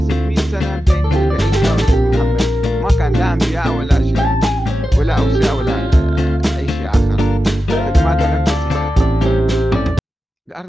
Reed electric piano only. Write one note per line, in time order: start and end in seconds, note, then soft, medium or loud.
0.00 0.62 C4 medium
0.00 0.62 E4 medium
0.00 0.62 F4 medium
0.00 0.62 A4 medium
1.12 1.52 C4 medium
1.12 1.52 E4 medium
1.12 1.52 F4 medium
1.12 1.52 C5 medium
1.63 1.83 C4 medium
1.63 1.83 E4 medium
1.63 1.83 F4 medium
1.63 1.83 G4 medium
1.88 2.65 C4 medium
1.88 2.65 D4 medium
1.88 2.65 F4 medium
1.88 2.65 A#4 medium
3.15 3.54 C4 medium
3.15 3.54 D4 medium
3.15 3.54 F4 medium
3.15 3.55 A4 medium
3.65 3.85 C4 medium
3.65 3.85 D4 medium
3.65 3.85 F4 medium
3.65 3.85 A4 medium
3.91 4.68 C4 medium
3.91 4.68 C#4 medium
3.91 4.68 E4 medium
3.91 4.68 G4 medium
5.17 5.57 C4 medium
5.17 5.57 C#4 medium
5.17 5.57 E4 medium
5.17 5.57 A4 medium
5.67 5.87 C4 medium
5.67 5.87 C#4 medium
5.67 5.87 E4 medium
5.67 5.87 G4 medium
5.92 6.70 C4 medium
5.92 6.70 F4 medium
5.92 6.70 A4 medium
5.92 6.70 E5 medium
6.94 7.15 A#3 loud
6.94 7.15 D4 medium
6.94 7.15 F4 medium
6.94 7.15 A4 loud
7.19 7.59 A#3 medium
7.19 7.59 D4 medium
7.19 7.59 F4 medium
7.19 7.59 A4 medium
7.69 7.89 A#3 medium
7.69 7.90 D4 medium
7.69 7.90 F4 medium
7.69 7.90 A4 medium
7.95 8.72 C4 medium
7.95 8.72 E4 medium
7.95 8.72 F4 medium
7.95 8.72 A4 medium
8.96 9.17 C4 medium
8.96 9.17 C#4 medium
8.96 9.17 E4 medium
8.96 9.17 G4 medium
9.21 9.61 C4 medium
9.21 9.61 C#4 medium
9.21 9.61 E4 medium
9.21 9.61 G4 medium
9.72 9.92 C4 medium
9.72 9.92 C#4 medium
9.72 9.92 E4 medium
9.72 9.92 A4 medium